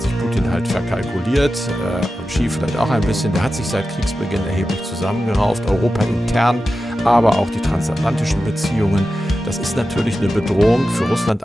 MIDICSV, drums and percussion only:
0, 0, Header, 1, 2, 480
1, 0, Start_track
1, 0, Key_signature, -2, "major"
1, 0, Tempo, 659341
1, 33, Time_signature, 4, 2, 24, 8
1, 8223, End_track
2, 0, Start_track
2, 0, Title_t, "Drums"
2, 30, Note_on_c, 9, 51, 83
2, 31, Note_on_c, 9, 36, 101
2, 103, Note_off_c, 9, 36, 0
2, 103, Note_off_c, 9, 51, 0
2, 267, Note_on_c, 9, 51, 63
2, 271, Note_on_c, 9, 36, 73
2, 339, Note_off_c, 9, 51, 0
2, 344, Note_off_c, 9, 36, 0
2, 388, Note_on_c, 9, 63, 74
2, 461, Note_off_c, 9, 63, 0
2, 507, Note_on_c, 9, 51, 89
2, 510, Note_on_c, 9, 38, 95
2, 580, Note_off_c, 9, 51, 0
2, 582, Note_off_c, 9, 38, 0
2, 748, Note_on_c, 9, 63, 61
2, 748, Note_on_c, 9, 64, 74
2, 749, Note_on_c, 9, 51, 58
2, 821, Note_off_c, 9, 63, 0
2, 821, Note_off_c, 9, 64, 0
2, 822, Note_off_c, 9, 51, 0
2, 987, Note_on_c, 9, 51, 90
2, 993, Note_on_c, 9, 36, 103
2, 1060, Note_off_c, 9, 51, 0
2, 1066, Note_off_c, 9, 36, 0
2, 1229, Note_on_c, 9, 51, 67
2, 1302, Note_off_c, 9, 51, 0
2, 1348, Note_on_c, 9, 64, 60
2, 1421, Note_off_c, 9, 64, 0
2, 1473, Note_on_c, 9, 51, 77
2, 1476, Note_on_c, 9, 38, 105
2, 1546, Note_off_c, 9, 51, 0
2, 1549, Note_off_c, 9, 38, 0
2, 1704, Note_on_c, 9, 64, 79
2, 1715, Note_on_c, 9, 51, 73
2, 1718, Note_on_c, 9, 36, 108
2, 1777, Note_off_c, 9, 64, 0
2, 1788, Note_off_c, 9, 51, 0
2, 1791, Note_off_c, 9, 36, 0
2, 1826, Note_on_c, 9, 63, 74
2, 1899, Note_off_c, 9, 63, 0
2, 1951, Note_on_c, 9, 51, 93
2, 2024, Note_off_c, 9, 51, 0
2, 2201, Note_on_c, 9, 36, 78
2, 2201, Note_on_c, 9, 51, 69
2, 2274, Note_off_c, 9, 36, 0
2, 2274, Note_off_c, 9, 51, 0
2, 2309, Note_on_c, 9, 63, 75
2, 2382, Note_off_c, 9, 63, 0
2, 2440, Note_on_c, 9, 51, 91
2, 2443, Note_on_c, 9, 38, 100
2, 2513, Note_off_c, 9, 51, 0
2, 2516, Note_off_c, 9, 38, 0
2, 2675, Note_on_c, 9, 63, 75
2, 2675, Note_on_c, 9, 64, 63
2, 2687, Note_on_c, 9, 51, 66
2, 2747, Note_off_c, 9, 63, 0
2, 2747, Note_off_c, 9, 64, 0
2, 2760, Note_off_c, 9, 51, 0
2, 2930, Note_on_c, 9, 36, 111
2, 2931, Note_on_c, 9, 51, 97
2, 3003, Note_off_c, 9, 36, 0
2, 3004, Note_off_c, 9, 51, 0
2, 3174, Note_on_c, 9, 51, 69
2, 3247, Note_off_c, 9, 51, 0
2, 3275, Note_on_c, 9, 64, 65
2, 3348, Note_off_c, 9, 64, 0
2, 3416, Note_on_c, 9, 51, 86
2, 3419, Note_on_c, 9, 38, 91
2, 3489, Note_off_c, 9, 51, 0
2, 3492, Note_off_c, 9, 38, 0
2, 3640, Note_on_c, 9, 64, 68
2, 3654, Note_on_c, 9, 51, 67
2, 3713, Note_off_c, 9, 64, 0
2, 3727, Note_off_c, 9, 51, 0
2, 3756, Note_on_c, 9, 63, 58
2, 3829, Note_off_c, 9, 63, 0
2, 3892, Note_on_c, 9, 36, 101
2, 3894, Note_on_c, 9, 51, 88
2, 3965, Note_off_c, 9, 36, 0
2, 3967, Note_off_c, 9, 51, 0
2, 4133, Note_on_c, 9, 36, 90
2, 4140, Note_on_c, 9, 51, 65
2, 4205, Note_off_c, 9, 36, 0
2, 4213, Note_off_c, 9, 51, 0
2, 4237, Note_on_c, 9, 63, 76
2, 4310, Note_off_c, 9, 63, 0
2, 4373, Note_on_c, 9, 51, 87
2, 4376, Note_on_c, 9, 38, 99
2, 4446, Note_off_c, 9, 51, 0
2, 4449, Note_off_c, 9, 38, 0
2, 4598, Note_on_c, 9, 63, 66
2, 4598, Note_on_c, 9, 64, 61
2, 4614, Note_on_c, 9, 51, 58
2, 4671, Note_off_c, 9, 63, 0
2, 4671, Note_off_c, 9, 64, 0
2, 4687, Note_off_c, 9, 51, 0
2, 4851, Note_on_c, 9, 36, 98
2, 4851, Note_on_c, 9, 51, 92
2, 4923, Note_off_c, 9, 36, 0
2, 4924, Note_off_c, 9, 51, 0
2, 5087, Note_on_c, 9, 51, 65
2, 5160, Note_off_c, 9, 51, 0
2, 5200, Note_on_c, 9, 64, 65
2, 5273, Note_off_c, 9, 64, 0
2, 5328, Note_on_c, 9, 51, 96
2, 5331, Note_on_c, 9, 38, 93
2, 5401, Note_off_c, 9, 51, 0
2, 5404, Note_off_c, 9, 38, 0
2, 5563, Note_on_c, 9, 64, 73
2, 5566, Note_on_c, 9, 36, 88
2, 5570, Note_on_c, 9, 51, 68
2, 5636, Note_off_c, 9, 64, 0
2, 5639, Note_off_c, 9, 36, 0
2, 5643, Note_off_c, 9, 51, 0
2, 5673, Note_on_c, 9, 63, 73
2, 5745, Note_off_c, 9, 63, 0
2, 5799, Note_on_c, 9, 51, 96
2, 5871, Note_off_c, 9, 51, 0
2, 5916, Note_on_c, 9, 63, 68
2, 5989, Note_off_c, 9, 63, 0
2, 6047, Note_on_c, 9, 36, 88
2, 6049, Note_on_c, 9, 51, 68
2, 6120, Note_off_c, 9, 36, 0
2, 6122, Note_off_c, 9, 51, 0
2, 6159, Note_on_c, 9, 63, 71
2, 6232, Note_off_c, 9, 63, 0
2, 6288, Note_on_c, 9, 51, 84
2, 6291, Note_on_c, 9, 38, 94
2, 6361, Note_off_c, 9, 51, 0
2, 6364, Note_off_c, 9, 38, 0
2, 6513, Note_on_c, 9, 63, 70
2, 6513, Note_on_c, 9, 64, 63
2, 6534, Note_on_c, 9, 51, 68
2, 6585, Note_off_c, 9, 63, 0
2, 6585, Note_off_c, 9, 64, 0
2, 6607, Note_off_c, 9, 51, 0
2, 6768, Note_on_c, 9, 36, 117
2, 6768, Note_on_c, 9, 51, 89
2, 6841, Note_off_c, 9, 36, 0
2, 6841, Note_off_c, 9, 51, 0
2, 7012, Note_on_c, 9, 51, 79
2, 7085, Note_off_c, 9, 51, 0
2, 7256, Note_on_c, 9, 38, 59
2, 7329, Note_off_c, 9, 38, 0
2, 7373, Note_on_c, 9, 38, 62
2, 7446, Note_off_c, 9, 38, 0
2, 7470, Note_on_c, 9, 64, 75
2, 7487, Note_on_c, 9, 38, 81
2, 7543, Note_off_c, 9, 64, 0
2, 7560, Note_off_c, 9, 38, 0
2, 7594, Note_on_c, 9, 63, 70
2, 7613, Note_on_c, 9, 38, 92
2, 7667, Note_off_c, 9, 63, 0
2, 7686, Note_off_c, 9, 38, 0
2, 7726, Note_on_c, 9, 36, 95
2, 7728, Note_on_c, 9, 49, 84
2, 7798, Note_off_c, 9, 36, 0
2, 7801, Note_off_c, 9, 49, 0
2, 8223, End_track
0, 0, End_of_file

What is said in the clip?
sich Putin halt verkalkuliert äh, und Xi vielleicht auch ein bisschen, der hat sich seit Kriegsbeginn erheblich zusammengerauft, Europa intern, aber auch die transatlantischen Beziehungen. Das ist natürlich eine Bedrohung für Russland,